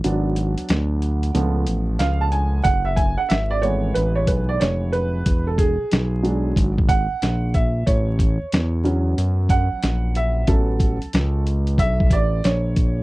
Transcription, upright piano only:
X:1
M:4/4
L:1/16
Q:"Swing 16ths" 1/4=92
K:A
V:1 name="Upright piano"
z12 ^e a g2 | f e g f e d c2 B c B d c2 B2- | B A G6 z2 f4 e2 | c6 z4 f4 e2 |
A6 z2 e2 d2 c4 |]
V:2 name="Upright piano"
[F,B,D]8 [^E,A,B,]8 | z6 [E,G,A,B,]8- [E,G,A,B,]2 | z6 [F,G,D]2 z8 | z6 [F,B,C]8- [F,B,C]2 |
[F,B,C]2 z12 z2 |]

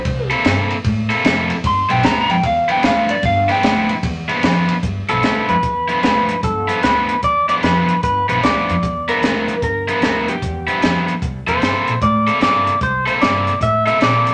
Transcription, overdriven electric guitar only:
X:1
M:4/4
L:1/8
Q:"Swing" 1/4=150
K:Gmix
V:1 name="Overdriven electric guitar"
z [C,_B,EA] [C,B,EA] z2 [C,B,EA] [C,B,EA] z | z [G,,F,B,E] [G,,F,B,E] z2 [G,,F,B,E] [G,,F,B,E] z | z [G,,F,B,E] [G,,F,B,E] z2 [G,,F,B,E] [G,,F,B,E] z | z [G,,F,B,E] [G,,F,B,E] z2 [G,,F,B,E] [G,,F,B,E] z |
z [G,,F,B,E] [G,,F,B,E] z2 [G,,F,B,E] [G,,F,B,E] z | z [G,,F,B,E] [G,,F,B,E] z2 [G,,F,B,E] [G,,F,B,E] z | z [G,,F,B,E] [G,,F,B,E] z2 [G,,F,B,E] [G,,F,B,E] z | z [C,_B,EA] [C,B,EA] z2 [C,B,EA] [C,B,EA] z |
z [C,_B,EA] [C,B,EA] z2 [C,B,EA] [C,B,EA] z |]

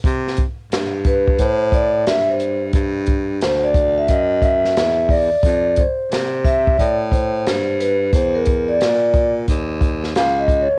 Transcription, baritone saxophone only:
X:1
M:4/4
L:1/16
Q:"Swing 16ths" 1/4=89
K:C
V:1 name="Baritone saxophone" clef=bass
C,2 z2 G,,4 A,,4 G,,4 | G,,4 D,,4 ^F,,4 E,,3 E,, | F,,2 z2 C,4 A,,4 G,,4 | E,,4 _B,,4 ^D,,4 ^C,,3 C,, |]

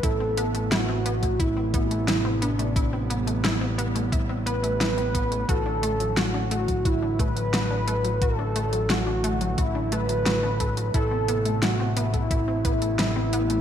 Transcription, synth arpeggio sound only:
X:1
M:4/4
L:1/16
Q:1/4=88
K:Ador
V:1 name="Synth arpeggio sound"
E C B, A, E C B, A, E C B, A, E C B, A, | E C B, A, E C B, A, E C B, A, E C B, A, | F D A, F, F D A, F, F D A, F, F D A, F, | F D A, F, F D A, F, F D A, F, F D A, F, |
E C B, A, E C B, A, E C B, A, E C B, A, |]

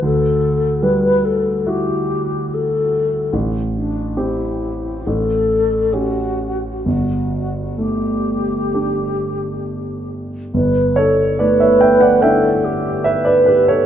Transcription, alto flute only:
X:1
M:4/4
L:1/8
Q:1/4=70
K:Glyd
V:1 name="Alto flute"
A2 B A G2 A2 | z D E2 A2 F2 | F2 G4- G z | B A B2 A G B2 |]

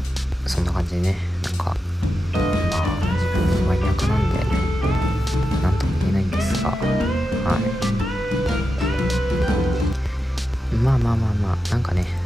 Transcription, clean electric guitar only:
X:1
M:4/4
L:1/8
Q:"Swing" 1/4=121
K:Gmix
V:1 name="Clean electric guitar" clef=bass
z8 | [G,,D,] [G,,D,] [G,,E,] [G,,D,] [G,,F,] [G,,F,] [G,,E,] [G,,D,] | [F,,C,] [F,,C,] [F,,D,] [F,,C,] [F,,_E,] [F,,E,] [F,,D,] [F,,C,] | [C,G,] [C,G,] [C,A,] [C,G,] [C,_B,] [C,B,] [C,A,] [C,G,] |
[G,,D,] [G,,D,] [G,,E,] [G,,D,] [G,,F,] [G,,F,] [G,,E,] [G,,D,] |]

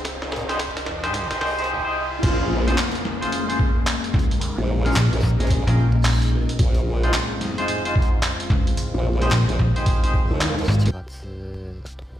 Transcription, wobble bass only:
X:1
M:4/4
L:1/16
Q:"Swing 16ths" 1/4=110
K:Bbdor
V:1 name="Wobble bass" clef=bass
z A,,,3 z4 B,,,2 A,,, B,,, z4 | B,,,4 z12 | z B,,,3 z B,,, z B,,,2 z6 z | B,,,4 z12 |
z B,,,3 z B,,, z4 z E,,3 z2 |]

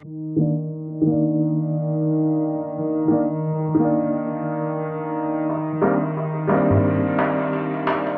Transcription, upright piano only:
X:1
M:4/4
L:1/8
Q:"Swing 16ths" 1/4=88
K:Bbmix
V:1 name="Upright piano"
z [E,B,D] z [E,B,D]4- [E,B,D]- | [E,B,D] [E,B,D] z [E,B,D]4- [E,B,D] | z [G,B,CD] z [G,B,CD]4- [G,B,CD] |]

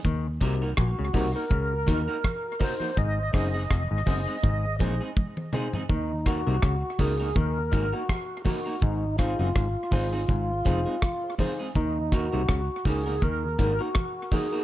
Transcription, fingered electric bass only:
X:1
M:4/4
L:1/16
Q:"Swing 16ths" 1/4=82
K:Ebdor
V:1 name="Fingered electric bass" clef=bass
E,,2 C,,2 B,,, D,, C,, z D,,2 E,, z4 z | A,,,2 G,,,2 F,,, A,,, G,,, z A,,,2 B,,, z4 z | E,,3 C,, D,, z D,,2 E,,2 A,,, z4 z | A,,,3 G,,, A,,, z A,,,2 A,,,2 F,,, z4 z |
E,,3 C,, D,, z D,,2 E,,2 A,,, z4 z |]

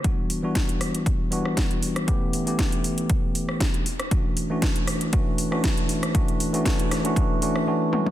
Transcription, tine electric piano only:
X:1
M:4/4
L:1/16
Q:"Swing 16ths" 1/4=118
K:Edor
V:1 name="Tine electric piano"
[E,G,B,DF]3 [E,G,B,DF]6- [E,G,B,DF] [E,G,B,DF]6 | [E,A,B,CG]3 [E,A,B,CG]8- [E,A,B,CG]3 z2 | [E,A,CDF]3 [E,A,CDF]4- [E,A,CDF] [E,A,CDF]3 [E,A,CDF]4- [E,A,CDF] | [E,A,CDF]3 [E,A,CDF] [E,A,CDF]3 [E,A,CDF] [E,A,DF]2 [E,A,CDF]2 [E,A,CDF]2 [E,A,CDF]2 |]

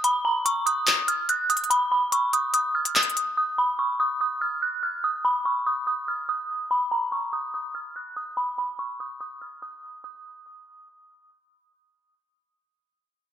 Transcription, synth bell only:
X:1
M:4/4
L:1/8
Q:1/4=144
K:Ebm
V:1 name="Synth bell"
c' b d' e' e' f' g' e' | c' c' d' e' e' f' e'2 | e' c' d' e' e' f' g' f' | e' c' d' e' e' f' e'2 |
c' b d' e' e' f' g' e' | c' c' d' e' e' f' e'2 | e'6 z2 | z8 |]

